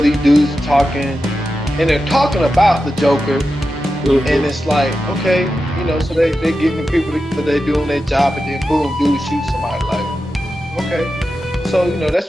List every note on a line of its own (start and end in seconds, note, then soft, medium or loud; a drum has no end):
0.00 0.13 D2 loud
0.00 0.14 D3 loud
0.14 0.55 D2 medium
0.14 0.57 D3 medium
0.14 kick loud
0.14 ride medium
0.36 snare loud
0.36 ride loud
0.57 0.78 B1 medium
0.57 0.78 B2 loud
0.57 kick loud
0.57 ride medium
0.79 1.00 E1 medium
0.79 1.00 E2 loud
0.79 kick loud
0.79 ride medium
1.01 1.21 E1 medium
1.01 1.19 E2 medium
1.01 ride medium
1.22 1.63 A1 medium
1.22 1.66 A2 medium
1.22 snare loud
1.22 ride medium
1.46 ride medium
1.67 1.87 D2 loud
1.67 1.88 D3 loud
1.67 kick loud
1.67 ride loud
1.89 2.29 D2 medium
1.89 2.32 D3 loud
1.89 kick loud
1.89 ride medium
2.10 snare loud
2.10 ride medium
2.32 2.52 B1 medium
2.32 2.54 B2 medium
2.32 kick medium
2.32 ride medium
2.44 snare soft
2.54 2.74 E1 medium
2.54 2.75 E2 loud
2.54 kick loud
2.54 ride medium
2.75 2.95 E1 medium
2.75 2.94 E2 medium
2.75 ride medium
2.97 3.37 A1 medium
2.97 3.40 A2 medium
2.97 snare loud
2.97 ride medium
3.19 ride medium
3.40 3.61 D2 loud
3.40 3.61 D3 loud
3.40 kick loud
3.40 ride medium
3.62 4.02 D2 medium
3.62 4.05 D3 loud
3.62 kick loud
3.62 ride medium
3.84 snare loud
3.84 ride medium
4.06 4.26 B1 medium
4.06 4.27 B2 loud
4.06 kick medium
4.06 ride medium
4.27 4.47 E1 medium
4.27 4.48 E2 loud
4.27 kick loud
4.27 ride medium
4.48 4.68 E1 medium
4.48 4.67 E2 medium
4.48 ride medium
4.69 5.10 A1 medium
4.69 5.13 A2 medium
4.69 snare loud
4.69 ride loud
4.92 ride medium
5.12 5.54 A1 medium
5.12 5.57 A2 loud
5.12 snare medium
5.26 snare medium
5.36 high tom medium
5.47 high tom medium
5.57 5.97 E1 medium
5.57 6.00 E2 medium
5.57 mid tom medium
5.68 mid tom medium
5.79 floor tom medium
5.90 floor tom medium
6.00 6.19 E1 medium
6.00 kick loud
6.00 open hi-hat soft
6.22 6.41 E1 medium
6.22 6.44 A4 medium
6.33 kick medium
6.44 6.62 E1 medium
6.44 6.66 G4 medium
6.44 snare loud
6.44 open hi-hat medium
6.66 6.84 E1 medium
6.66 6.87 A4 medium
6.88 7.06 E1 medium
6.88 7.10 G4 medium
6.88 kick loud
6.88 open hi-hat medium
7.08 7.27 E1 medium
7.08 7.53 E4 medium
7.30 7.49 E1 medium
7.30 snare loud
7.30 open hi-hat soft
7.52 7.71 B1 medium
7.52 7.75 G4 medium
7.75 7.93 E1 medium
7.75 7.97 E4 medium
7.75 kick loud
7.75 open hi-hat medium
7.96 8.15 E1 medium
8.08 kick medium
8.18 8.37 E1 medium
8.18 8.61 G5 medium
8.18 snare loud
8.18 open hi-hat medium
8.40 8.58 E1 medium
8.62 8.80 D2 medium
8.62 8.84 A5 medium
8.62 kick loud
8.62 open hi-hat medium
8.83 9.02 E1 medium
8.83 9.26 B5 medium
9.05 9.24 E1 medium
9.05 snare loud
9.05 open hi-hat medium
9.27 9.45 E1 medium
9.27 9.69 A5 loud
9.48 9.66 E1 medium
9.48 kick loud
9.48 open hi-hat medium
9.70 9.88 E1 medium
9.70 10.13 B5 loud
9.81 kick medium
9.92 10.10 E1 medium
9.92 snare loud
9.92 open hi-hat medium
10.14 10.32 E1 medium
10.35 10.53 E1 medium
10.35 10.78 G5 medium
10.35 kick loud
10.35 open hi-hat medium
10.56 10.75 E1 medium
10.78 10.96 E1 medium
10.78 10.99 E5 medium
10.78 snare loud
10.78 open hi-hat medium
11.00 11.18 B1 medium
11.00 11.21 D5 medium
11.21 11.40 E1 medium
11.21 11.42 B4 medium
11.21 kick loud
11.21 open hi-hat medium
11.43 11.61 E1 medium
11.43 12.14 B4 medium
11.54 kick medium
11.65 11.84 E1 medium
11.65 snare loud
11.65 open hi-hat medium
11.87 12.05 E1 medium
12.08 12.14 D2 medium
12.08 kick loud
12.08 open hi-hat medium